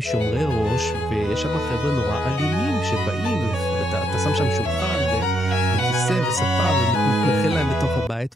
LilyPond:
<<
  \new Staff \with { instrumentName = "Violin" } { \time 2/4 \key e \major \tempo 4 = 104 e''16 fis''8 gis''16 a''8 gis''8 | dis''2 | fis''16 gis''8 a''16 b''8 a''8 | gis''2 |
\key fis \mixolydian e''16 fis''8 gis''16 ais''8 gis''8 | fis''16 gis''8 ais''16 b''8 ais''8 | gis''4 fis''16 e''8. | }
  \new Staff \with { instrumentName = "Viola" } { \time 2/4 \key e \major gis'2 | b'2 | dis''2 | cis''4 b'8 a'8 |
\key fis \mixolydian cis''4 ais'4 | b'4 cis''4 | b'8 ais'8 b'4 | }
  \new Staff \with { instrumentName = "Violin" } { \time 2/4 \key e \major b'8 gis'8 b'8 gis'8 | b'8 a'8 b'8 gis'8 | fis'8 a'8 fis'8 a'8 | b'8 cis''8 a'8 cis''8 |
\key fis \mixolydian e''8 cis''8 fis''8 e''8 | fis''8 dis''8 fis''8 e''8 | gis'8 b'8 gis'8 b'8 | }
  \new Staff \with { instrumentName = "Cello" } { \clef bass \time 2/4 \key e \major e,2 | dis,4 e,4 | fis,2 | eis,4 fis,4 |
\key fis \mixolydian e,4 fis,4 | b,4 fis,4 | gis,4 e,4 | }
>>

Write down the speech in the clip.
שומרי ראש, ויש שם חבר'ה נורא אלימים שבאים, ואתה שם שם שולחן וכיסא וספה ומתנחל מתנחל להם בתוך הבית